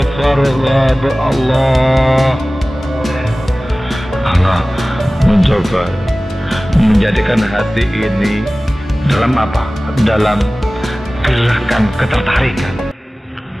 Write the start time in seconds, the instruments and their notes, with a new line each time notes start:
Already playing: clean electric guitar A3 C#4
0.00 fingered electric bass A1, overdriven electric guitar A2 E3 A3 C#4 E4, trumpet B3, transistor combo organ C#4 E4 A4, upright piano B4, kick, hi-hat pedal, ride
0.21 fingered electric bass A1, trumpet A3, transistor combo organ C#4 E4 A4, overdriven electric guitar C#4 E4, upright piano A4, kick, ride
0.25 overdriven electric guitar A3
0.45 fingered electric bass A1, overdriven electric guitar A2 E3 A3 C#4 E4, transistor combo organ C#4 E4 A4, snare, clap, ride
0.65 fingered electric bass A1, overdriven electric guitar A3 C#4 E4, trumpet C#4, transistor combo organ C#4 E4 A4, upright piano C#5, ride
0.88 fingered electric bass A1, overdriven electric guitar E3 A3 C#4 E4, transistor combo organ C#4 E4 A4, kick, ride
1.09 fingered electric bass A1, overdriven electric guitar A3 C#4 E4, trumpet C#4, transistor combo organ C#4 E4 A4, clean electric guitar D4, upright piano C#5, clap, ride
1.21 clean electric guitar E4
1.31 fingered electric bass A1, overdriven electric guitar A2 E3 A3 C#4 E4, transistor combo organ C#4 E4 A4, snare, clap, ride
1.52 fingered electric bass C#2, overdriven electric guitar A3 C#4 E4, transistor combo organ C#4 E4 A4, trumpet D4, clean electric guitar A4, upright piano D5, open hi-hat, ride
1.74 fingered electric bass D2, overdriven electric guitar D3 F#3 A3 C#4, transistor combo organ D4 F#4 C#5, kick, hi-hat pedal, ride
1.96 fingered electric bass D2, overdriven electric guitar F#3 A3 C#4, transistor combo organ D4 F#4 C#5, kick, ride
2.18 fingered electric bass D2, overdriven electric guitar D3 F#3 A3 C#4, transistor combo organ D4 F#4 C#5, snare, clap, ride
2.39 fingered electric bass D2, overdriven electric guitar F#3 A3 C#4, transistor combo organ D4 F#4 C#5, ride
2.61 fingered electric bass D2, overdriven electric guitar D3 F#3 A3 C#4, transistor combo organ D4 F#4 C#5, kick, ride
2.82 fingered electric bass D2, overdriven electric guitar F#3 A3 C#4, transistor combo organ D4 F#4 C#5, clap, ride
3.04 fingered electric bass D2, overdriven electric guitar D3 F#3 A3 C#4, transistor combo organ D4 F#4 C#5, snare, clap, ride
3.25 fingered electric bass A1, overdriven electric guitar F#3 A3 C#4, transistor combo organ D4 F#4 C#5, clean electric guitar A4, open hi-hat, ride
3.47 fingered electric bass B1, overdriven electric guitar B2 F#3 A3 D4, trumpet B3, transistor combo organ D4 A4 B4, upright piano B4, kick, hi-hat pedal, ride
3.69 fingered electric bass B1, overdriven electric guitar F#3 A3 D4, trumpet A3, transistor combo organ D4 A4 B4, upright piano A4, kick, ride
3.91 fingered electric bass B1, overdriven electric guitar B2 F#3 A3 D4, transistor combo organ D4 A4 B4, snare, clap, ride
4.12 fingered electric bass B1, overdriven electric guitar F#3 A3 D4, trumpet C#4, transistor combo organ D4 A4 B4, upright piano C#5, ride
4.35 fingered electric bass B1, overdriven electric guitar B2 F#3 A3 D4, transistor combo organ D4 A4 B4, kick, ride
4.56 fingered electric bass B1, overdriven electric guitar F#3 A3 D4, transistor combo organ D4 A4 B4, clap, ride
4.78 fingered electric bass B1, overdriven electric guitar B2 F#3 A3 D4, transistor combo organ D4 A4 B4, snare, clap, ride
4.98 fingered electric bass E1, overdriven electric guitar A3 D4, trumpet D4, transistor combo organ D4 A4 B4, clean electric guitar A4, upright piano D5, open hi-hat, ride
5.03 overdriven electric guitar F#3
5.20 fingered electric bass F#1, overdriven electric guitar F#2 C#3 E3 A3 E4, trumpet E4, transistor combo organ E4 F#4 A4, upright piano E5, kick, hi-hat pedal, ride
5.43 fingered electric bass F#1, overdriven electric guitar E3 A3 E4, clean electric guitar C#4, transistor combo organ E4 F#4 A4, kick, ride
5.64 fingered electric bass F#1, overdriven electric guitar F#2 C#3 E3 A3 E4, transistor combo organ E4 F#4 A4, snare, clap, ride
5.86 fingered electric bass F#1, overdriven electric guitar E3 A3 E4, clean electric guitar C#4, transistor combo organ E4 F#4 A4, ride
6.07 overdriven electric guitar C#3 E3 A3, trumpet E4, transistor combo organ E4 F#4 A4, upright piano E5, kick, ride
6.11 overdriven electric guitar E4
6.29 fingered electric bass F#1, overdriven electric guitar E3 A3 E4, clean electric guitar C#4, transistor combo organ E4 F#4 A4, clap, ride
6.51 fingered electric bass F#1, overdriven electric guitar F#2 C#3 E3 A3 E4, transistor combo organ E4 F#4 A4, snare, clap, ride
6.72 fingered electric bass G#1, overdriven electric guitar E3 A3 E4, transistor combo organ E4 F#4 A4, clean electric guitar A4, kick, open hi-hat, ride
6.94 fingered electric bass A1, overdriven electric guitar A2 E3 A3 C#4 E4, trumpet B3, transistor combo organ E4 A4 C#5, upright piano B4, kick, hi-hat pedal, ride
7.15 fingered electric bass A1, trumpet A3, overdriven electric guitar A3 C#4 E4, clean electric guitar D4, transistor combo organ E4 A4 E5, upright piano A4, kick, ride
7.27 clean electric guitar E4
7.38 fingered electric bass A1, overdriven electric guitar A2 E3 A3 C#4 E4, transistor combo organ E4 A4 C#5, snare, clap, ride
7.58 fingered electric bass A1, overdriven electric guitar A3 C#4 E4, trumpet C#4, transistor combo organ E4 A4 C#5, upright piano C#5, ride
7.81 fingered electric bass A1, overdriven electric guitar E3 A3 C#4 E4, transistor combo organ E4 A4 C#5, kick, ride
8.01 fingered electric bass A1, overdriven electric guitar A3 C#4 E4, trumpet C#4, transistor combo organ E4 A4 C#5, upright piano C#5, clap, ride
8.23 fingered electric bass A1, overdriven electric guitar A2 E3 A3 C#4 E4, transistor combo organ E4 A4 C#5, snare, clap, ride
8.45 fingered electric bass C#2, overdriven electric guitar A3 C#4 E4, trumpet D4, transistor combo organ E4 A4 C#5, clean electric guitar A4, upright piano D5, open hi-hat, ride
8.66 fingered electric bass D2, overdriven electric guitar D3 F#3 A3 C#4, transistor combo organ D4 F#4 C#5, kick, hi-hat pedal, ride
8.88 fingered electric bass D2, overdriven electric guitar F#3 A3 C#4, transistor combo organ D4 F#4 C#5, kick, ride
9.10 fingered electric bass D2, overdriven electric guitar D3 F#3 A3 C#4, transistor combo organ D4 F#4 C#5, snare, clap, ride
9.31 fingered electric bass D2, overdriven electric guitar F#3 A3 C#4, transistor combo organ D4 F#4 C#5, ride
9.53 fingered electric bass D2, overdriven electric guitar D3 F#3 A3 C#4, transistor combo organ D4 F#4 C#5, kick, ride
9.74 fingered electric bass D2, overdriven electric guitar F#3 A3 C#4, transistor combo organ D4 F#4 C#5, clap, ride
9.96 fingered electric bass D2, overdriven electric guitar D3 F#3 A3 C#4, transistor combo organ D4 F#4 C#5, snare, clap, ride
10.18 fingered electric bass A1, overdriven electric guitar F#3 A3 C#4, transistor combo organ D4 F#4 C#5, clean electric guitar A4, open hi-hat, ride
10.39 fingered electric bass B1, overdriven electric guitar B2 F#3 A3 D4, trumpet B3, transistor combo organ D4 A4 B4, upright piano B4, kick, hi-hat pedal, ride
10.61 fingered electric bass B1, overdriven electric guitar F#3 A3 D4, trumpet A3, transistor combo organ D4 A4 B4, upright piano A4, kick, ride
10.82 fingered electric bass B1, overdriven electric guitar B2 F#3 A3 D4, transistor combo organ D4 A4 B4, snare, clap, ride
11.04 fingered electric bass B1, overdriven electric guitar F#3 A3 D4, transistor combo organ D4 A4 D5, ride
11.26 fingered electric bass B1, overdriven electric guitar B2 F#3 A3 D4, transistor combo organ D4 A4 B4, trumpet D4, upright piano D5, kick, ride
11.46 fingered electric bass B1, overdriven electric guitar A3 D4, transistor combo organ D4 A4 B4, clap, ride
11.51 overdriven electric guitar F#3
11.69 fingered electric bass B1, overdriven electric guitar B2 F#3 A3 D4, transistor combo organ D4 A4 B4, snare, clap, ride
11.91 fingered electric bass E1, overdriven electric guitar F#3 A3 D4, transistor combo organ D4 A4 B4, clean electric guitar A4, open hi-hat, ride
12.12 fingered electric bass F#1, overdriven electric guitar F#2 C#3 E3 A3 C#4, trumpet B3, transistor combo organ E4 F#4 A4, upright piano B4, kick, hi-hat pedal, ride
12.35 fingered electric bass F#1, overdriven electric guitar E3 A3 C#4, transistor combo organ E4 F#4 A4, kick, ride
12.56 fingered electric bass F#1, overdriven electric guitar F#2 C#3 E3 A3 C#4, transistor combo organ E4 F#4 A4, snare, clap, ride
12.78 fingered electric bass F#1, overdriven electric guitar E3 A3 C#4, trumpet C#4, transistor combo organ E4 F#4 A4, upright piano C#5, ride